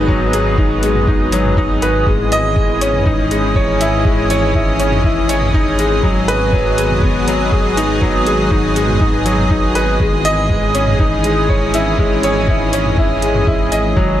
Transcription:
Already playing: detuned saw bass G#1, grand piano F#3 G#3 B3 D#4 G#4 B4, analog synth pad F#3 B3 G#4 D#5
0.08 grand piano F#3, kick
0.33 grand piano G#4, closed hi-hat
0.58 grand piano D#4, kick
0.83 grand piano G#3, closed hi-hat
0.95 mid tom
1.08 grand piano D#4, kick
1.32 grand piano F#3, closed hi-hat
1.45 mid tom
1.57 grand piano D#4, kick
1.82 grand piano B4, closed hi-hat
2.07 detuned saw bass G#1, analog synth pad E3, grand piano G#3, kick
2.30 analog synth pad C#4, grand piano D#5, closed hi-hat
2.56 grand piano G#3, kick
2.81 grand piano C#4, closed hi-hat
2.94 mid tom
3.06 grand piano D#4, kick
3.31 grand piano G#3, closed hi-hat
3.55 grand piano C#5, kick
3.81 grand piano E4, closed hi-hat
4.05 grand piano G#3, kick
4.30 grand piano C#5, closed hi-hat
4.55 grand piano E4, kick
4.80 grand piano C#4, closed hi-hat
4.92 mid tom
5.04 grand piano E4, kick
5.29 grand piano C#5, closed hi-hat
5.42 mid tom
5.54 grand piano D#4, kick
5.79 grand piano G#3, closed hi-hat
6.03 detuned saw bass G#1, analog synth pad F#3, grand piano F#3, kick
6.19 analog synth pad B3
6.28 grand piano B4, closed hi-hat
6.53 grand piano F#3, kick
6.78 grand piano G#3, closed hi-hat
6.90 mid tom
7.03 grand piano B3, kick
7.28 grand piano F#3, closed hi-hat
7.52 grand piano G#4, kick
7.77 grand piano D#4, closed hi-hat
8.02 grand piano F#3, kick
8.27 grand piano G#4, closed hi-hat
8.51 grand piano D#4, kick
8.76 grand piano G#3, closed hi-hat
8.89 mid tom
9.01 grand piano D#4, kick
9.26 grand piano F#3, closed hi-hat
9.38 mid tom
9.50 grand piano D#4, kick
9.75 grand piano B4, closed hi-hat
10.00 detuned saw bass G#1, analog synth pad E3, grand piano G#3, kick
10.25 grand piano D#5, closed hi-hat
10.50 grand piano G#3, kick
10.59 analog synth pad C#4
10.75 grand piano C#4, closed hi-hat
10.87 mid tom
10.99 grand piano D#4, kick
11.24 grand piano G#3, closed hi-hat
11.49 grand piano C#5, kick
11.74 grand piano E4, closed hi-hat
11.99 grand piano G#3, kick
12.23 grand piano C#5, closed hi-hat
12.48 grand piano E4, kick
12.73 grand piano C#4, closed hi-hat
12.86 mid tom
12.98 grand piano E4, kick
13.22 grand piano G#3, closed hi-hat
13.35 mid tom
13.47 grand piano E4, kick
13.72 grand piano D#5, closed hi-hat
13.96 detuned saw bass G#1, grand piano F#3, analog synth pad F#3, kick

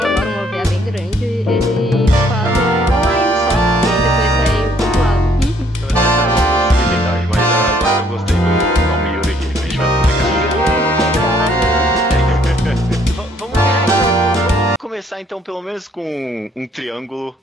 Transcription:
Already playing: upright bass E2
0.02 grand piano A3 C4 D#4 G4 C5, tenor saxophone D5, ride
0.17 upright bass A2, kick, ride
0.22 tenor saxophone C5
0.52 tenor saxophone G4
0.64 upright bass G2, kick, snare, hi-hat pedal, ride
0.97 ride
1.13 upright bass G#2, kick, ride
1.46 grand piano F#3 C4 D#4 F4 A#4
1.60 upright bass A#2, snare, hi-hat pedal
1.76 mid tom
1.92 grand piano G3 A#3 D4 F4 A4, mid tom
2.07 upright bass G2, trombone section F3 A#3 D4, kick, crash
2.12 trumpet section A#3 F4 A4 D5
2.42 trombone section A#3 D4 F4, trumpet section D4 A4 A#4 F5
2.55 upright bass F2, trombone section G3 A#3 F4 A#4, kick, hi-hat pedal, ride
2.87 trombone section A#3 D4 G4, trumpet section F4 A#4 D5 G5, kick, ride
3.03 upright bass D2, kick, ride
3.50 upright bass A#1, trombone section D3 F3 A3, trumpet section F4 A#4 D5 A5, kick, hi-hat pedal, ride
3.83 trombone section D#3 G3 A#3, trumpet section G4 D5 D#5 A#5, snare, ride
3.99 upright bass C2
4.31 trombone section D#3 C4 D#4 A#4
4.46 upright bass G1, kick, hi-hat pedal, ride
4.79 trombone section A3 D#4 F4 F#4, snare, ride
4.93 upright bass F1, kick, ride
5.42 upright bass A1, kick, hi-hat pedal, ride
5.75 ride
5.90 upright bass A#1, trombone section D3 F3 A3, kick, ride
5.94 trumpet section F4 C5 D5 A5
6.25 trombone section A3 D4 G4, trumpet section F4 C5 D5 G5
6.37 upright bass D2, trombone section A#2 D3 C4 A4, kick, hi-hat pedal, ride
6.70 trombone section A3 D4 F4, trumpet section D4 A4 C5 F5, kick, crash
6.87 upright bass F2
7.33 upright bass A#2, trombone section D3 F3 A3, trumpet section F4 C5 D5 A5, kick, hi-hat pedal, ride
7.67 muted upright bass stroke
7.81 upright bass G2, trombone section B3 D#4 G4, trumpet section F4 B4 D#5 G5, kick, ride
8.15 trombone section F3 B3 F4, trumpet section D#4 A#4 B4 F5
8.28 upright bass F2, trombone section F3 B3 D#4 G4, kick, hi-hat pedal, ride
8.60 muted upright bass stroke, ride
8.75 upright bass D#2, kick, ride
9.23 upright bass C#2, kick, hi-hat pedal, ride
9.40 snare
9.55 snare, ride
9.70 upright bass C2, kick, ride
9.74 trombone section G3 A#3 D#4, trumpet section C4 G4 A#4 D#5
10.04 trombone section G3 A#3 F4, trumpet section A#4 C5, kick, crash
10.08 trumpet section D#4 F5
10.19 upright bass D2, trombone section G3 C4 D#4 A#4, hi-hat pedal
10.51 trombone section A#3 D#4 G4, trumpet section D#4 A#4 C5 G5, ride
10.66 upright bass D#2, kick, ride
10.99 snare
11.14 upright bass A#1, trombone section A3, trumpet section F4 A#4 D5 A5, kick, hi-hat pedal, ride
11.46 trombone section C3 F#3 A#3, trumpet section F#4 C5 F5 A#5, ride
11.62 upright bass D2, kick, ride
11.95 muted upright bass stroke, snare
12.10 upright bass C2, trombone section F#3 C4 D4 A#4, kick, hi-hat pedal, ride
12.44 snare, ride
12.58 upright bass A#1, kick, ride
12.75 snare
12.91 snare
13.06 upright bass D2, kick, hi-hat pedal, ride
13.39 ride
13.52 upright bass G2, trombone section D3 F3 A3, trumpet section F4 A#4 D5 A5, kick, ride
13.87 trombone section A#3 D4 G4, trumpet section F4 A#4 D5 G5, snare, ride
14.01 upright bass F2, trombone section G3 A#3 F4 A4, hi-hat pedal
14.34 trombone section A#3 D4 F4, trumpet section D4 A4 A#4 F5, snare, ride
14.48 upright bass G2, trombone section D3 F3, trumpet section F4 D5 A5 A#5, kick, ride
14.53 trombone section A#3

